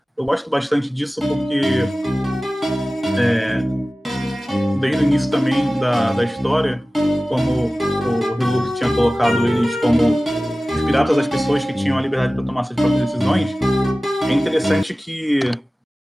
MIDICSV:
0, 0, Header, 1, 3, 480
1, 0, Start_track
1, 0, Key_signature, -3, "minor"
1, 0, Tempo, 412655
1, 1409, Time_signature, 7, 3, 24, 8
1, 17249, End_track
2, 0, Start_track
2, 0, Title_t, "Sitar"
2, 0, Program_c, 0, 104
2, 1407, Note_on_c, 0, 62, 77
2, 1862, Note_off_c, 0, 62, 0
2, 1892, Note_on_c, 0, 63, 82
2, 2376, Note_on_c, 0, 67, 68
2, 2397, Note_off_c, 0, 63, 0
2, 2603, Note_off_c, 0, 67, 0
2, 2608, Note_on_c, 0, 66, 64
2, 2814, Note_off_c, 0, 66, 0
2, 2819, Note_on_c, 0, 67, 80
2, 3046, Note_off_c, 0, 67, 0
2, 3049, Note_on_c, 0, 63, 92
2, 3514, Note_off_c, 0, 63, 0
2, 3528, Note_on_c, 0, 63, 88
2, 4462, Note_off_c, 0, 63, 0
2, 4710, Note_on_c, 0, 58, 82
2, 5186, Note_off_c, 0, 58, 0
2, 5217, Note_on_c, 0, 60, 69
2, 5724, Note_off_c, 0, 60, 0
2, 5729, Note_on_c, 0, 63, 79
2, 5942, Note_off_c, 0, 63, 0
2, 5946, Note_on_c, 0, 62, 53
2, 6185, Note_off_c, 0, 62, 0
2, 6189, Note_on_c, 0, 63, 71
2, 6407, Note_off_c, 0, 63, 0
2, 6412, Note_on_c, 0, 60, 77
2, 6879, Note_off_c, 0, 60, 0
2, 6893, Note_on_c, 0, 60, 72
2, 7825, Note_off_c, 0, 60, 0
2, 8083, Note_on_c, 0, 62, 87
2, 8571, Note_off_c, 0, 62, 0
2, 8576, Note_on_c, 0, 63, 81
2, 9071, Note_on_c, 0, 67, 87
2, 9095, Note_off_c, 0, 63, 0
2, 9311, Note_off_c, 0, 67, 0
2, 9316, Note_on_c, 0, 66, 65
2, 9545, Note_off_c, 0, 66, 0
2, 9550, Note_on_c, 0, 67, 80
2, 9614, Note_off_c, 0, 67, 0
2, 9776, Note_on_c, 0, 66, 88
2, 10266, Note_off_c, 0, 66, 0
2, 10271, Note_on_c, 0, 67, 91
2, 10743, Note_on_c, 0, 70, 98
2, 10785, Note_off_c, 0, 67, 0
2, 11010, Note_off_c, 0, 70, 0
2, 11015, Note_on_c, 0, 69, 73
2, 11202, Note_off_c, 0, 69, 0
2, 11207, Note_on_c, 0, 70, 78
2, 11426, Note_on_c, 0, 62, 91
2, 11439, Note_off_c, 0, 70, 0
2, 11543, Note_off_c, 0, 62, 0
2, 11548, Note_on_c, 0, 63, 80
2, 11615, Note_off_c, 0, 63, 0
2, 11619, Note_on_c, 0, 62, 83
2, 11929, Note_off_c, 0, 62, 0
2, 11933, Note_on_c, 0, 63, 100
2, 12429, Note_on_c, 0, 67, 87
2, 12460, Note_off_c, 0, 63, 0
2, 12702, Note_off_c, 0, 67, 0
2, 12705, Note_on_c, 0, 63, 53
2, 12768, Note_off_c, 0, 63, 0
2, 12916, Note_on_c, 0, 62, 69
2, 13152, Note_off_c, 0, 62, 0
2, 13157, Note_on_c, 0, 60, 83
2, 14346, Note_off_c, 0, 60, 0
2, 14860, Note_on_c, 0, 62, 96
2, 15313, Note_off_c, 0, 62, 0
2, 15360, Note_on_c, 0, 63, 78
2, 15839, Note_on_c, 0, 67, 90
2, 15858, Note_off_c, 0, 63, 0
2, 16092, Note_off_c, 0, 67, 0
2, 16102, Note_on_c, 0, 66, 66
2, 16161, Note_off_c, 0, 66, 0
2, 16323, Note_on_c, 0, 67, 89
2, 16527, Note_off_c, 0, 67, 0
2, 16533, Note_on_c, 0, 63, 84
2, 17019, Note_off_c, 0, 63, 0
2, 17032, Note_on_c, 0, 63, 94
2, 17249, Note_off_c, 0, 63, 0
2, 17249, End_track
3, 0, Start_track
3, 0, Title_t, "Tuba"
3, 0, Program_c, 1, 58
3, 1394, Note_on_c, 1, 36, 63
3, 1667, Note_off_c, 1, 36, 0
3, 1898, Note_on_c, 1, 43, 76
3, 2166, Note_off_c, 1, 43, 0
3, 2387, Note_on_c, 1, 36, 92
3, 2769, Note_off_c, 1, 36, 0
3, 3081, Note_on_c, 1, 36, 67
3, 3350, Note_off_c, 1, 36, 0
3, 3551, Note_on_c, 1, 43, 82
3, 3825, Note_off_c, 1, 43, 0
3, 4046, Note_on_c, 1, 36, 79
3, 4433, Note_off_c, 1, 36, 0
3, 4752, Note_on_c, 1, 36, 65
3, 5022, Note_off_c, 1, 36, 0
3, 5242, Note_on_c, 1, 43, 90
3, 5512, Note_off_c, 1, 43, 0
3, 5730, Note_on_c, 1, 36, 89
3, 6115, Note_off_c, 1, 36, 0
3, 6437, Note_on_c, 1, 36, 57
3, 6705, Note_off_c, 1, 36, 0
3, 6922, Note_on_c, 1, 43, 70
3, 7191, Note_off_c, 1, 43, 0
3, 7405, Note_on_c, 1, 36, 74
3, 7792, Note_off_c, 1, 36, 0
3, 8096, Note_on_c, 1, 31, 70
3, 8370, Note_off_c, 1, 31, 0
3, 8584, Note_on_c, 1, 38, 66
3, 8859, Note_off_c, 1, 38, 0
3, 9078, Note_on_c, 1, 31, 82
3, 9468, Note_off_c, 1, 31, 0
3, 9783, Note_on_c, 1, 31, 71
3, 10056, Note_off_c, 1, 31, 0
3, 10278, Note_on_c, 1, 38, 80
3, 10551, Note_off_c, 1, 38, 0
3, 10763, Note_on_c, 1, 31, 90
3, 11153, Note_off_c, 1, 31, 0
3, 11478, Note_on_c, 1, 39, 71
3, 11749, Note_off_c, 1, 39, 0
3, 11965, Note_on_c, 1, 34, 68
3, 12238, Note_off_c, 1, 34, 0
3, 12455, Note_on_c, 1, 39, 86
3, 12844, Note_off_c, 1, 39, 0
3, 13160, Note_on_c, 1, 36, 70
3, 13432, Note_off_c, 1, 36, 0
3, 13655, Note_on_c, 1, 43, 78
3, 13926, Note_off_c, 1, 43, 0
3, 14148, Note_on_c, 1, 36, 85
3, 14534, Note_off_c, 1, 36, 0
3, 14847, Note_on_c, 1, 36, 83
3, 15119, Note_off_c, 1, 36, 0
3, 15339, Note_on_c, 1, 43, 85
3, 15610, Note_off_c, 1, 43, 0
3, 15826, Note_on_c, 1, 36, 107
3, 16214, Note_off_c, 1, 36, 0
3, 16532, Note_on_c, 1, 36, 70
3, 16803, Note_off_c, 1, 36, 0
3, 17013, Note_on_c, 1, 43, 91
3, 17249, Note_off_c, 1, 43, 0
3, 17249, End_track
0, 0, End_of_file